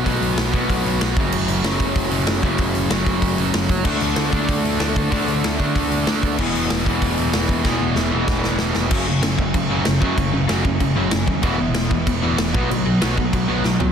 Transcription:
<<
  \new Staff \with { instrumentName = "Distorted electric guitar" } { \time 4/4 \key e \lydian \tempo 4 = 190 r1 | r1 | r1 | <d a d' fis' a'>1 |
<d a d' fis' a'>1 | <e gis b e' gis'>1 | <e gis b e' gis'>1 | <fis, cis fis ais cis'>1 |
<fis, cis fis ais cis'>1 | <e gis b e'>2.~ <e gis b e'>8 <b, fis b dis'>8~ | <b, fis b dis'>2.~ <b, fis b dis'>8 r8 | }
  \new Staff \with { instrumentName = "Distorted electric guitar" } { \clef bass \time 4/4 \key e \lydian <b, fis b>4. <b, fis b>4. <b, fis b>8 <fis, cis fis>8~ | <fis, cis fis>4 <fis, cis fis>4. <fis, cis fis>4 <fis, cis fis>8~ | <fis, cis fis>4 <fis, cis fis>4. <fis, cis fis>4 r8 | <d a d'>4. <d a d'>4. <d a d'>4 |
<d a d'>4. <d a d'>4. <d a d'>4 | <e, b, e>4. <e, b, e>4. <e, b, e>4 | <e, b, e>4. <e, b, e>4. <e, b, e>4 | <fis, cis fis>8 <fis, cis>8 <fis, cis>8 <fis, cis>8 <fis, cis>8 <fis, cis fis>8 <fis, cis>8 <fis, cis fis>8 |
<fis, cis>8 <fis, cis>8 <fis, cis fis>8 <fis, cis>8 <fis, cis>8 <fis, cis fis>8 <fis, cis>8 <fis, cis>8 | <e, b, e>8 <e, b,>8 <e, b,>8 <e, b,>8 <e, b,>8 <e, b, e>8 <e, b,>8 <b, fis b>8 | <b, fis>8 <b, fis>8 <b, fis b>8 <b, fis>8 <b, fis>8 <b, fis b>8 <b, fis>8 <b, fis>8 | }
  \new Staff \with { instrumentName = "Overdriven electric guitar" } { \clef bass \time 4/4 \key e \lydian <b, fis b>4. <b, fis b>2 <fis, cis fis>8~ | <fis, cis fis>4 <fis, cis fis>2~ <fis, cis fis>8 <fis, cis fis>8~ | <fis, cis fis>4 <fis, cis fis>2~ <fis, cis fis>8 r8 | <d a d'>4. <d a d'>2~ <d a d'>8 |
<d a d'>4. <d a d'>2~ <d a d'>8 | <e, b, e>4. <e, b, e>2~ <e, b, e>8 | <e, b, e>4. <e, b, e>2~ <e, b, e>8 | <fis, cis fis>8 <fis, cis>8 <fis, cis>8 <fis, cis>8 <fis, cis>8 <fis, cis fis>8 <fis, cis>8 <fis, cis fis>8 |
<fis, cis>8 <fis, cis>8 <fis, cis fis>8 <fis, cis>8 <fis, cis>8 <fis, cis fis>8 <fis, cis>8 <fis, cis>8 | <e, b, e>8 <e, b,>8 <e, b,>8 <e, b,>8 <e, b,>8 <e, b, e>8 <e, b,>8 <b, fis b>8 | <b, fis>8 <b, fis>8 <b, fis b>8 <b, fis>8 <b, fis>8 <b, fis b>8 <b, fis>8 <b, fis>8 | }
  \new Staff \with { instrumentName = "Picked electric bass" } { \clef bass \time 4/4 \key e \lydian b,,8 b,,8 b,,8 b,,8 b,,8 b,,8 b,,8 fis,,8 | fis,,8 fis,,8 fis,,8 fis,,8 fis,,8 fis,,8 fis,,8 fis,,8 | fis,,8 fis,,8 fis,,8 fis,,8 fis,,8 fis,,8 fis,,8 fis,,8 | d,8 d,8 d,8 d,8 d,8 d,8 d,8 d,8 |
d,8 d,8 d,8 d,8 d,8 d,8 d,8 d,8 | e,,8 e,,8 e,,8 e,,8 e,,8 e,,8 e,,8 e,,8 | e,,8 e,,8 e,,8 e,,8 e,,8 e,,8 e,,8 eis,,8 | fis,,8 fis,,8 fis,,8 fis,,8 fis,,4 fis,,8 fis,8 |
fis,,8 fis,,8 fis,,4 fis,,8 fis,,8 fis,,8 dis,8 | e,,8 e,,8 e,,8 e,,8 e,,4 e,,8 b,,8 | b,,8 b,,8 b,,4 b,,8 b,,8 b,,8 b,,8 | }
  \new DrumStaff \with { instrumentName = "Drums" } \drummode { \time 4/4 <hho bd>8 hho8 <hho sn>8 <hho bd>8 <hho bd>8 hho8 <hho sn>8 <hho bd>8 | cymc8 hho8 <hho sn>8 <hho bd>8 <hho bd>8 hho8 <hho sn>8 <hho bd>8 | <hho bd>8 hho8 <hho sn>8 <hho bd>8 <hho bd>8 hho8 <hho sn>8 <hho bd>8 | <cymc bd>8 hho8 <hho sn>8 <hho bd>8 <hho bd>8 hho8 <hho sn>8 <hho bd>8 |
<hho bd>8 hho8 <hho sn>8 <hho bd>8 <hho bd>8 hho8 <hho sn>8 <hho bd>8 | <cymc bd>8 hho8 <hho sn>8 <hho bd>8 <hho bd>8 hho8 <hho sn>8 <hho bd>8 | <bd sn>4 sn4 <bd sn>8 sn8 sn8 sn8 | <cymc bd>4 <cymc sn>8 bd8 <cymc bd>4 <cymc sn>8 bd8 |
<cymc bd>4 <cymc sn>8 bd8 <cymc bd>4 <cymc sn>8 bd8 | <cymc bd>4 <cymc sn>8 bd8 <cymc bd>4 <cymc sn>8 bd8 | cymc4 <cymc sn>8 bd8 <cymc bd>4 sn8 tomfh8 | }
>>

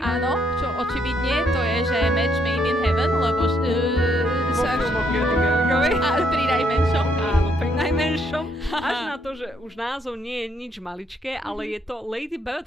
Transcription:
<<
  \new Staff \with { instrumentName = "Oboe" } { \time 7/8 \key e \mixolydian \tempo 4 = 107 fis'8 gis'4 b'8. d''16 cis''8. b'16 | cis''4 d''8 e''4. r8 | fis'8 gis'4 b'8. d''16 fis''4 | e''2~ e''8 r4 |
r2. r8 | }
  \new Staff \with { instrumentName = "Harp" } { \time 7/8 \key e \mixolydian b4 gis'4 b8 e'8 b8 | cis'4 a'4 cis'8 e'8 b8 | b4 gis'4 b8 e'8 b8 | cis'4 a'4 cis'8 e'8 b8 |
e'8 r2. | }
  \new Staff \with { instrumentName = "String section" } { \time 7/8 \key e \mixolydian r2. r8 | r2. r8 | <d gis e'>2.~ <d gis e'>8 | <cis a gis''>2.~ <cis a gis''>8 |
<e d' gis'>8 r2. | }
  \new Staff \with { instrumentName = "Upright bass" } { \clef bass \time 7/8 \key e \mixolydian e,4. b,,4 e,4 | e,4. e,4 e,4 | e,4. b,,4 e,4 | e,4. e,4 e,4 |
e,8 r2. | }
>>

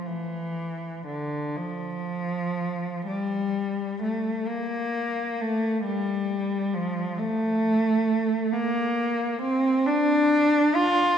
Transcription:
\new Staff \with { instrumentName = "Cello" } { \time 6/8 \key f \major \tempo 4. = 44 e4 d8 f4. | g4 a8 bes4 a8 | g4 f8 a4. | bes4 c'8 d'4 f'8 | }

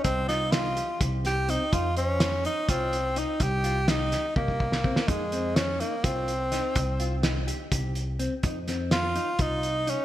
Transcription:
<<
  \new Staff \with { instrumentName = "Clean electric guitar" } { \time 7/8 \key f \minor \tempo 4 = 125 r8 f'8 ees'8 g'8 g'4 c'8 | ees'8 c''4 ees'8 f'4 ees'8~ | ees'8 f'8 ees'8 g'8 g'4 c'8 | ees'8 c'4 ees'8 f'4 ees'8~ |
ees'8 f'8 ees'8 g'8 g'4 c'8 | ees'8 c'4 ees'8 f'4 ees'8 | }
  \new Staff \with { instrumentName = "Tenor saxophone" } { \time 7/8 \key f \minor c'8 ees'8 f'4 r8 g'8 ees'8 | f'8 des'4 ees'8 c'4 ees'8 | g'4 ees'4 bes4. | aes4 des'8 bes8 c'4.~ |
c'4 r2 r8 | r4 f'4 ees'4 des'8 | }
  \new Staff \with { instrumentName = "Upright bass" } { \clef bass \time 7/8 \key f \minor c,2 c,4. | f,2 c,4. | c,2 c,4. | f,2 c,4. |
c,2 c,4. | f,2 c,4. | }
  \new DrumStaff \with { instrumentName = "Drums" } \drummode { \time 7/8 <hh bd>8 <hh sn>8 <hh sn>8 hh8 <hh bd>8 <hh sn>8 hh8 | <hh bd>8 hh8 <hh sn>8 hh8 <hh bd>8 hh8 hh8 | <hh bd>8 hh8 <hh sn>8 <hh sn>8 bd16 bd16 bd16 sn16 bd16 sn16 | <hh bd>8 hh8 <hh sn>8 hh8 <hh bd>8 hh8 <hh sn>8 |
<hh bd>8 hh8 <hh sn>8 hh8 <hh bd>8 hh8 hh8 | <hh bd>8 <hh sn>8 <hh sn>8 hh8 <hh bd>8 hh8 hh8 | }
>>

